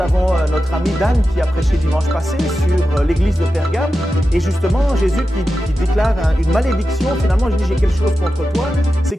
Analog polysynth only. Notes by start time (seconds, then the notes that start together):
0.08 C4 E4 G4 B4 E5
1.05 C4 E4 G4 B4 E5
1.62 C4 D4 G4 A4 D5
2.59 C4 D4 G4 A4 D5
3.16 D4 E4 G4 B4 E5
4.12 D4 E4 G4 B4 E5
4.70 C4 E4 G4 A4 E5
5.76 C4 E4 G4 A4 F#5
6.24 C4 E4 G4 B4 E5
7.20 C4 E4 G4 B4 E5
7.78 C4 D4 G4 A4 D5
8.74 C4 D4 G4 A4 D5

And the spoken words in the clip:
avons euh, notre ami Dan qui a prêché dimanche passé sur euh, l'église de Pergame, et justement Jésus qui, déclare une malédiction, finalement je dis j'ai quelque chose contre toi, c'est